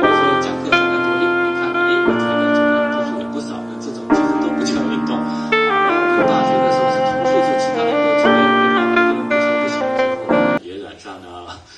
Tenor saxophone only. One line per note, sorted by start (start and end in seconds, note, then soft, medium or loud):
0.03 0.41 G4 medium
0.72 1.70 F4 medium
1.74 2.11 F4 medium
2.10 3.46 D4 medium
5.52 5.71 A4 medium
5.70 5.91 G4 medium
5.89 6.24 F4 medium
6.22 7.24 C4 medium
7.24 7.76 C4 medium
7.75 7.94 A#3 medium
7.92 8.28 D4 medium
8.26 8.80 G4 medium
8.78 8.94 F4 medium
8.96 9.11 F4 medium
9.31 9.83 D4 medium
9.81 9.97 C4 medium
9.99 10.13 C4 medium
10.32 10.57 D4 medium